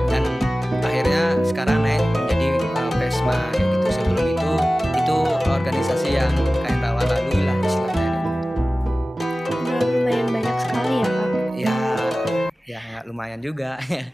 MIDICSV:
0, 0, Header, 1, 5, 480
1, 0, Start_track
1, 0, Key_signature, 1, "minor"
1, 0, Tempo, 629591
1, 314, Time_signature, 2, 2, 24, 8
1, 4632, Tempo, 617284
1, 9625, End_track
2, 0, Start_track
2, 0, Title_t, "Bouzouki"
2, 0, Program_c, 0, 25
2, 77, Note_on_c, 0, 69, 83
2, 199, Note_off_c, 0, 69, 0
2, 199, Note_on_c, 0, 67, 79
2, 309, Note_off_c, 0, 67, 0
2, 322, Note_on_c, 0, 66, 78
2, 478, Note_off_c, 0, 66, 0
2, 481, Note_on_c, 0, 67, 79
2, 627, Note_on_c, 0, 69, 76
2, 644, Note_off_c, 0, 67, 0
2, 796, Note_off_c, 0, 69, 0
2, 799, Note_on_c, 0, 71, 102
2, 1135, Note_off_c, 0, 71, 0
2, 1284, Note_on_c, 0, 69, 90
2, 1511, Note_off_c, 0, 69, 0
2, 1514, Note_on_c, 0, 72, 87
2, 1629, Note_off_c, 0, 72, 0
2, 1636, Note_on_c, 0, 75, 87
2, 1751, Note_off_c, 0, 75, 0
2, 1756, Note_on_c, 0, 72, 101
2, 1989, Note_off_c, 0, 72, 0
2, 1992, Note_on_c, 0, 71, 88
2, 2102, Note_on_c, 0, 69, 86
2, 2121, Note_off_c, 0, 71, 0
2, 2217, Note_off_c, 0, 69, 0
2, 2220, Note_on_c, 0, 67, 92
2, 2380, Note_off_c, 0, 67, 0
2, 2387, Note_on_c, 0, 69, 80
2, 2532, Note_on_c, 0, 71, 91
2, 2543, Note_off_c, 0, 69, 0
2, 2691, Note_off_c, 0, 71, 0
2, 2695, Note_on_c, 0, 72, 107
2, 2938, Note_on_c, 0, 69, 87
2, 2956, Note_off_c, 0, 72, 0
2, 3044, Note_off_c, 0, 69, 0
2, 3053, Note_on_c, 0, 69, 84
2, 3178, Note_off_c, 0, 69, 0
2, 3180, Note_on_c, 0, 71, 93
2, 3330, Note_off_c, 0, 71, 0
2, 3333, Note_on_c, 0, 76, 85
2, 3489, Note_off_c, 0, 76, 0
2, 3492, Note_on_c, 0, 78, 91
2, 3652, Note_off_c, 0, 78, 0
2, 3655, Note_on_c, 0, 76, 114
2, 3761, Note_off_c, 0, 76, 0
2, 3764, Note_on_c, 0, 78, 92
2, 4001, Note_off_c, 0, 78, 0
2, 4004, Note_on_c, 0, 76, 93
2, 4120, Note_on_c, 0, 71, 94
2, 4130, Note_off_c, 0, 76, 0
2, 4360, Note_off_c, 0, 71, 0
2, 4363, Note_on_c, 0, 69, 91
2, 4483, Note_off_c, 0, 69, 0
2, 4486, Note_on_c, 0, 71, 88
2, 4607, Note_off_c, 0, 71, 0
2, 4610, Note_on_c, 0, 72, 97
2, 4656, Note_off_c, 0, 72, 0
2, 4665, Note_on_c, 0, 72, 69
2, 4720, Note_off_c, 0, 72, 0
2, 4730, Note_on_c, 0, 72, 78
2, 4791, Note_off_c, 0, 72, 0
2, 4801, Note_on_c, 0, 72, 74
2, 4847, Note_off_c, 0, 72, 0
2, 4856, Note_on_c, 0, 72, 80
2, 4919, Note_off_c, 0, 72, 0
2, 4928, Note_on_c, 0, 72, 68
2, 4983, Note_off_c, 0, 72, 0
2, 4992, Note_on_c, 0, 72, 77
2, 5061, Note_off_c, 0, 72, 0
2, 5105, Note_on_c, 0, 67, 87
2, 5336, Note_off_c, 0, 67, 0
2, 5354, Note_on_c, 0, 71, 90
2, 5384, Note_off_c, 0, 71, 0
2, 5399, Note_on_c, 0, 72, 78
2, 5419, Note_off_c, 0, 72, 0
2, 5423, Note_on_c, 0, 71, 93
2, 5469, Note_off_c, 0, 71, 0
2, 5472, Note_on_c, 0, 72, 82
2, 5588, Note_off_c, 0, 72, 0
2, 5592, Note_on_c, 0, 71, 99
2, 5820, Note_off_c, 0, 71, 0
2, 5840, Note_on_c, 0, 69, 77
2, 6030, Note_off_c, 0, 69, 0
2, 6035, Note_on_c, 0, 66, 57
2, 6075, Note_off_c, 0, 66, 0
2, 6078, Note_on_c, 0, 64, 83
2, 6772, Note_off_c, 0, 64, 0
2, 7063, Note_on_c, 0, 67, 89
2, 7259, Note_on_c, 0, 72, 62
2, 7270, Note_off_c, 0, 67, 0
2, 7287, Note_off_c, 0, 72, 0
2, 7306, Note_on_c, 0, 71, 83
2, 7419, Note_off_c, 0, 71, 0
2, 7428, Note_on_c, 0, 72, 73
2, 7529, Note_off_c, 0, 72, 0
2, 7533, Note_on_c, 0, 71, 103
2, 7774, Note_on_c, 0, 69, 81
2, 7776, Note_off_c, 0, 71, 0
2, 7893, Note_off_c, 0, 69, 0
2, 7900, Note_on_c, 0, 67, 73
2, 8004, Note_off_c, 0, 67, 0
2, 8019, Note_on_c, 0, 66, 86
2, 8160, Note_off_c, 0, 66, 0
2, 8184, Note_on_c, 0, 67, 75
2, 8211, Note_off_c, 0, 67, 0
2, 8215, Note_on_c, 0, 66, 70
2, 8249, Note_off_c, 0, 66, 0
2, 8258, Note_on_c, 0, 67, 78
2, 8325, Note_off_c, 0, 67, 0
2, 8338, Note_on_c, 0, 69, 79
2, 8479, Note_off_c, 0, 69, 0
2, 8494, Note_on_c, 0, 71, 100
2, 8821, Note_off_c, 0, 71, 0
2, 8976, Note_on_c, 0, 69, 99
2, 9190, Note_off_c, 0, 69, 0
2, 9219, Note_on_c, 0, 72, 84
2, 9319, Note_off_c, 0, 72, 0
2, 9325, Note_on_c, 0, 75, 93
2, 9431, Note_off_c, 0, 75, 0
2, 9450, Note_on_c, 0, 72, 104
2, 9625, Note_off_c, 0, 72, 0
2, 9625, End_track
3, 0, Start_track
3, 0, Title_t, "Nylon-string guitar"
3, 0, Program_c, 1, 24
3, 0, Note_on_c, 1, 47, 68
3, 65, Note_on_c, 1, 64, 47
3, 70, Note_on_c, 1, 67, 44
3, 74, Note_on_c, 1, 71, 49
3, 262, Note_off_c, 1, 64, 0
3, 263, Note_off_c, 1, 67, 0
3, 267, Note_off_c, 1, 71, 0
3, 297, Note_off_c, 1, 47, 0
3, 310, Note_on_c, 1, 47, 58
3, 543, Note_on_c, 1, 59, 49
3, 546, Note_on_c, 1, 63, 48
3, 551, Note_on_c, 1, 66, 58
3, 781, Note_off_c, 1, 47, 0
3, 791, Note_on_c, 1, 54, 74
3, 935, Note_off_c, 1, 63, 0
3, 936, Note_off_c, 1, 59, 0
3, 940, Note_off_c, 1, 66, 0
3, 1036, Note_on_c, 1, 63, 45
3, 1040, Note_on_c, 1, 59, 51
3, 1044, Note_on_c, 1, 66, 54
3, 1230, Note_off_c, 1, 63, 0
3, 1232, Note_off_c, 1, 59, 0
3, 1235, Note_off_c, 1, 66, 0
3, 1262, Note_off_c, 1, 54, 0
3, 1272, Note_on_c, 1, 57, 64
3, 1518, Note_on_c, 1, 64, 55
3, 1519, Note_on_c, 1, 69, 44
3, 1519, Note_on_c, 1, 72, 52
3, 1743, Note_off_c, 1, 57, 0
3, 1761, Note_on_c, 1, 52, 73
3, 1904, Note_off_c, 1, 72, 0
3, 1905, Note_off_c, 1, 64, 0
3, 1905, Note_off_c, 1, 69, 0
3, 1995, Note_on_c, 1, 64, 50
3, 1998, Note_on_c, 1, 69, 44
3, 2002, Note_on_c, 1, 72, 54
3, 2190, Note_off_c, 1, 64, 0
3, 2192, Note_off_c, 1, 69, 0
3, 2194, Note_off_c, 1, 72, 0
3, 2228, Note_off_c, 1, 52, 0
3, 2239, Note_on_c, 1, 59, 62
3, 2475, Note_on_c, 1, 66, 47
3, 2477, Note_on_c, 1, 71, 45
3, 2481, Note_on_c, 1, 75, 54
3, 2706, Note_off_c, 1, 59, 0
3, 2720, Note_on_c, 1, 54, 66
3, 2862, Note_off_c, 1, 66, 0
3, 2862, Note_off_c, 1, 71, 0
3, 2865, Note_off_c, 1, 75, 0
3, 2951, Note_on_c, 1, 66, 45
3, 2955, Note_on_c, 1, 71, 42
3, 2959, Note_on_c, 1, 75, 49
3, 3147, Note_off_c, 1, 66, 0
3, 3149, Note_off_c, 1, 71, 0
3, 3152, Note_off_c, 1, 75, 0
3, 3186, Note_off_c, 1, 54, 0
3, 3193, Note_on_c, 1, 52, 62
3, 3438, Note_on_c, 1, 64, 47
3, 3444, Note_on_c, 1, 67, 46
3, 3449, Note_on_c, 1, 71, 51
3, 3661, Note_off_c, 1, 52, 0
3, 3682, Note_on_c, 1, 47, 62
3, 3821, Note_off_c, 1, 64, 0
3, 3825, Note_off_c, 1, 67, 0
3, 3825, Note_off_c, 1, 71, 0
3, 3921, Note_on_c, 1, 67, 45
3, 3922, Note_on_c, 1, 64, 50
3, 3925, Note_on_c, 1, 71, 51
3, 4110, Note_off_c, 1, 64, 0
3, 4111, Note_off_c, 1, 67, 0
3, 4113, Note_off_c, 1, 71, 0
3, 4143, Note_off_c, 1, 47, 0
3, 4156, Note_on_c, 1, 54, 59
3, 4398, Note_on_c, 1, 64, 52
3, 4402, Note_on_c, 1, 66, 47
3, 4405, Note_on_c, 1, 70, 54
3, 4618, Note_off_c, 1, 54, 0
3, 4639, Note_on_c, 1, 49, 64
3, 4780, Note_off_c, 1, 64, 0
3, 4783, Note_off_c, 1, 66, 0
3, 4784, Note_off_c, 1, 70, 0
3, 4872, Note_on_c, 1, 66, 43
3, 4876, Note_on_c, 1, 64, 53
3, 4879, Note_on_c, 1, 70, 54
3, 5067, Note_off_c, 1, 66, 0
3, 5069, Note_off_c, 1, 64, 0
3, 5071, Note_off_c, 1, 70, 0
3, 5106, Note_off_c, 1, 49, 0
3, 5109, Note_on_c, 1, 59, 64
3, 5363, Note_off_c, 1, 59, 0
3, 5363, Note_on_c, 1, 66, 48
3, 5366, Note_on_c, 1, 71, 48
3, 5372, Note_on_c, 1, 75, 56
3, 5599, Note_on_c, 1, 54, 64
3, 5748, Note_off_c, 1, 66, 0
3, 5750, Note_off_c, 1, 71, 0
3, 5753, Note_off_c, 1, 75, 0
3, 5843, Note_on_c, 1, 66, 47
3, 5848, Note_on_c, 1, 71, 43
3, 5850, Note_on_c, 1, 75, 53
3, 6036, Note_off_c, 1, 66, 0
3, 6037, Note_off_c, 1, 71, 0
3, 6040, Note_off_c, 1, 75, 0
3, 6068, Note_off_c, 1, 54, 0
3, 6077, Note_on_c, 1, 52, 61
3, 6319, Note_on_c, 1, 64, 46
3, 6324, Note_on_c, 1, 67, 43
3, 6326, Note_on_c, 1, 71, 58
3, 6547, Note_off_c, 1, 52, 0
3, 6563, Note_on_c, 1, 47, 61
3, 6706, Note_off_c, 1, 64, 0
3, 6709, Note_off_c, 1, 67, 0
3, 6709, Note_off_c, 1, 71, 0
3, 6792, Note_on_c, 1, 64, 44
3, 6796, Note_on_c, 1, 67, 41
3, 6799, Note_on_c, 1, 71, 47
3, 6990, Note_off_c, 1, 64, 0
3, 6992, Note_off_c, 1, 67, 0
3, 6993, Note_off_c, 1, 71, 0
3, 7030, Note_off_c, 1, 47, 0
3, 7037, Note_on_c, 1, 52, 55
3, 7284, Note_on_c, 1, 64, 50
3, 7292, Note_on_c, 1, 67, 46
3, 7298, Note_on_c, 1, 71, 56
3, 7506, Note_off_c, 1, 52, 0
3, 7531, Note_on_c, 1, 47, 71
3, 7668, Note_off_c, 1, 64, 0
3, 7673, Note_off_c, 1, 67, 0
3, 7676, Note_off_c, 1, 71, 0
3, 7760, Note_on_c, 1, 64, 50
3, 7765, Note_on_c, 1, 67, 46
3, 7770, Note_on_c, 1, 71, 55
3, 7954, Note_off_c, 1, 64, 0
3, 7955, Note_off_c, 1, 67, 0
3, 7959, Note_off_c, 1, 71, 0
3, 7993, Note_off_c, 1, 47, 0
3, 8013, Note_on_c, 1, 47, 60
3, 8245, Note_on_c, 1, 59, 55
3, 8250, Note_on_c, 1, 63, 43
3, 8254, Note_on_c, 1, 66, 55
3, 8472, Note_off_c, 1, 47, 0
3, 8479, Note_on_c, 1, 54, 68
3, 8626, Note_off_c, 1, 59, 0
3, 8629, Note_off_c, 1, 63, 0
3, 8632, Note_off_c, 1, 66, 0
3, 8718, Note_on_c, 1, 59, 53
3, 8719, Note_on_c, 1, 63, 47
3, 8722, Note_on_c, 1, 66, 61
3, 8909, Note_off_c, 1, 63, 0
3, 8910, Note_off_c, 1, 59, 0
3, 8912, Note_off_c, 1, 66, 0
3, 8943, Note_off_c, 1, 54, 0
3, 8949, Note_on_c, 1, 57, 68
3, 9196, Note_on_c, 1, 64, 53
3, 9200, Note_on_c, 1, 69, 43
3, 9207, Note_on_c, 1, 72, 56
3, 9415, Note_off_c, 1, 57, 0
3, 9432, Note_on_c, 1, 52, 71
3, 9577, Note_off_c, 1, 69, 0
3, 9578, Note_off_c, 1, 64, 0
3, 9583, Note_off_c, 1, 72, 0
3, 9625, Note_off_c, 1, 52, 0
3, 9625, End_track
4, 0, Start_track
4, 0, Title_t, "Bouzouki"
4, 0, Program_c, 2, 25
4, 60, Note_on_c, 2, 48, 63
4, 178, Note_off_c, 2, 48, 0
4, 189, Note_on_c, 2, 59, 69
4, 301, Note_off_c, 2, 59, 0
4, 310, Note_on_c, 2, 59, 90
4, 462, Note_off_c, 2, 59, 0
4, 471, Note_on_c, 2, 59, 66
4, 623, Note_off_c, 2, 59, 0
4, 635, Note_on_c, 2, 48, 74
4, 786, Note_off_c, 2, 48, 0
4, 808, Note_on_c, 2, 51, 72
4, 1140, Note_off_c, 2, 51, 0
4, 1280, Note_on_c, 2, 48, 96
4, 1504, Note_off_c, 2, 48, 0
4, 1515, Note_on_c, 2, 52, 82
4, 1630, Note_off_c, 2, 52, 0
4, 1635, Note_on_c, 2, 54, 76
4, 1747, Note_on_c, 2, 52, 76
4, 1750, Note_off_c, 2, 54, 0
4, 1973, Note_off_c, 2, 52, 0
4, 1976, Note_on_c, 2, 51, 75
4, 2100, Note_off_c, 2, 51, 0
4, 2104, Note_on_c, 2, 48, 66
4, 2219, Note_on_c, 2, 59, 93
4, 2224, Note_off_c, 2, 48, 0
4, 2379, Note_off_c, 2, 59, 0
4, 2401, Note_on_c, 2, 48, 71
4, 2548, Note_off_c, 2, 48, 0
4, 2551, Note_on_c, 2, 51, 84
4, 2705, Note_off_c, 2, 51, 0
4, 2714, Note_on_c, 2, 51, 75
4, 2940, Note_off_c, 2, 51, 0
4, 2965, Note_on_c, 2, 48, 73
4, 3075, Note_off_c, 2, 48, 0
4, 3084, Note_on_c, 2, 48, 67
4, 3192, Note_off_c, 2, 48, 0
4, 3195, Note_on_c, 2, 52, 97
4, 3346, Note_off_c, 2, 52, 0
4, 3357, Note_on_c, 2, 55, 85
4, 3507, Note_off_c, 2, 55, 0
4, 3522, Note_on_c, 2, 57, 86
4, 3669, Note_off_c, 2, 57, 0
4, 3687, Note_on_c, 2, 55, 77
4, 3794, Note_off_c, 2, 55, 0
4, 3803, Note_on_c, 2, 57, 79
4, 4023, Note_off_c, 2, 57, 0
4, 4038, Note_on_c, 2, 55, 76
4, 4149, Note_off_c, 2, 55, 0
4, 4153, Note_on_c, 2, 52, 100
4, 4376, Note_off_c, 2, 52, 0
4, 4379, Note_on_c, 2, 48, 76
4, 4497, Note_off_c, 2, 48, 0
4, 4504, Note_on_c, 2, 51, 76
4, 4619, Note_off_c, 2, 51, 0
4, 4624, Note_on_c, 2, 52, 70
4, 4676, Note_off_c, 2, 52, 0
4, 4685, Note_on_c, 2, 52, 53
4, 4737, Note_off_c, 2, 52, 0
4, 4746, Note_on_c, 2, 52, 68
4, 4801, Note_off_c, 2, 52, 0
4, 4811, Note_on_c, 2, 52, 62
4, 4851, Note_off_c, 2, 52, 0
4, 4860, Note_on_c, 2, 52, 66
4, 4923, Note_off_c, 2, 52, 0
4, 4932, Note_on_c, 2, 52, 54
4, 4994, Note_off_c, 2, 52, 0
4, 5006, Note_on_c, 2, 52, 68
4, 5062, Note_off_c, 2, 52, 0
4, 5114, Note_on_c, 2, 59, 86
4, 5340, Note_off_c, 2, 59, 0
4, 5359, Note_on_c, 2, 51, 81
4, 5387, Note_off_c, 2, 51, 0
4, 5417, Note_on_c, 2, 52, 62
4, 5422, Note_on_c, 2, 51, 74
4, 5433, Note_off_c, 2, 52, 0
4, 5476, Note_off_c, 2, 51, 0
4, 5487, Note_on_c, 2, 52, 68
4, 5596, Note_off_c, 2, 52, 0
4, 5617, Note_on_c, 2, 51, 65
4, 5834, Note_off_c, 2, 51, 0
4, 5852, Note_on_c, 2, 48, 68
4, 6019, Note_off_c, 2, 48, 0
4, 6051, Note_on_c, 2, 57, 52
4, 6093, Note_off_c, 2, 57, 0
4, 6102, Note_on_c, 2, 55, 84
4, 6784, Note_off_c, 2, 55, 0
4, 7076, Note_on_c, 2, 59, 83
4, 7257, Note_off_c, 2, 59, 0
4, 7257, Note_on_c, 2, 52, 53
4, 7284, Note_off_c, 2, 52, 0
4, 7305, Note_on_c, 2, 51, 68
4, 7407, Note_off_c, 2, 51, 0
4, 7413, Note_on_c, 2, 52, 66
4, 7521, Note_off_c, 2, 52, 0
4, 7533, Note_on_c, 2, 52, 62
4, 7752, Note_off_c, 2, 52, 0
4, 7783, Note_on_c, 2, 48, 72
4, 7886, Note_off_c, 2, 48, 0
4, 7899, Note_on_c, 2, 59, 61
4, 8003, Note_off_c, 2, 59, 0
4, 8037, Note_on_c, 2, 59, 80
4, 8170, Note_off_c, 2, 59, 0
4, 8187, Note_on_c, 2, 59, 68
4, 8211, Note_off_c, 2, 59, 0
4, 8214, Note_on_c, 2, 57, 55
4, 8246, Note_off_c, 2, 57, 0
4, 8267, Note_on_c, 2, 59, 72
4, 8330, Note_off_c, 2, 59, 0
4, 8356, Note_on_c, 2, 48, 71
4, 8489, Note_off_c, 2, 48, 0
4, 8506, Note_on_c, 2, 51, 74
4, 8827, Note_off_c, 2, 51, 0
4, 8977, Note_on_c, 2, 48, 91
4, 9190, Note_off_c, 2, 48, 0
4, 9227, Note_on_c, 2, 52, 80
4, 9324, Note_off_c, 2, 52, 0
4, 9345, Note_on_c, 2, 54, 79
4, 9442, Note_off_c, 2, 54, 0
4, 9454, Note_on_c, 2, 52, 68
4, 9625, Note_off_c, 2, 52, 0
4, 9625, End_track
5, 0, Start_track
5, 0, Title_t, "Upright bass"
5, 0, Program_c, 3, 32
5, 0, Note_on_c, 3, 35, 78
5, 172, Note_off_c, 3, 35, 0
5, 317, Note_on_c, 3, 35, 89
5, 654, Note_off_c, 3, 35, 0
5, 798, Note_on_c, 3, 42, 84
5, 1136, Note_off_c, 3, 42, 0
5, 1274, Note_on_c, 3, 33, 94
5, 1614, Note_off_c, 3, 33, 0
5, 1758, Note_on_c, 3, 40, 80
5, 2096, Note_off_c, 3, 40, 0
5, 2237, Note_on_c, 3, 35, 87
5, 2575, Note_off_c, 3, 35, 0
5, 2726, Note_on_c, 3, 42, 77
5, 2893, Note_off_c, 3, 42, 0
5, 2970, Note_on_c, 3, 45, 78
5, 3074, Note_off_c, 3, 45, 0
5, 3095, Note_on_c, 3, 42, 84
5, 3197, Note_off_c, 3, 42, 0
5, 3203, Note_on_c, 3, 40, 85
5, 3537, Note_off_c, 3, 40, 0
5, 3681, Note_on_c, 3, 40, 72
5, 4015, Note_off_c, 3, 40, 0
5, 4161, Note_on_c, 3, 42, 86
5, 4492, Note_off_c, 3, 42, 0
5, 4636, Note_on_c, 3, 37, 76
5, 4974, Note_off_c, 3, 37, 0
5, 5119, Note_on_c, 3, 35, 87
5, 5457, Note_off_c, 3, 35, 0
5, 5606, Note_on_c, 3, 42, 92
5, 5942, Note_off_c, 3, 42, 0
5, 6088, Note_on_c, 3, 40, 88
5, 6424, Note_off_c, 3, 40, 0
5, 6569, Note_on_c, 3, 35, 84
5, 6904, Note_off_c, 3, 35, 0
5, 9625, End_track
0, 0, End_of_file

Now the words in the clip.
Dan hmm. akhirnya sekarang naik menjadi uh, Presma kayak gitu. Sebelum itu itu organisasi yang kain rawan lalui lah istilahnya kayak gitu. Udah lumayan banyak sekali ya kak? Ya ya nggak lumayan juga.